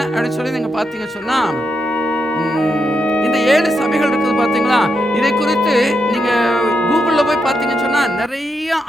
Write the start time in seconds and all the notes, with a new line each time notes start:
Already playing: D#3 D#4 F#4
0.79 A#4
1.22 D#2 A#3 D#4 F#4 A#5
2.56 G#3 D#5 F#5
3.76 G#3 C#5 G#5
4.95 G#4 B4 B5
5.73 B4
6.14 D2 A#3 F4 G#4 A#5
7.42 A#3 F4 F5 G#5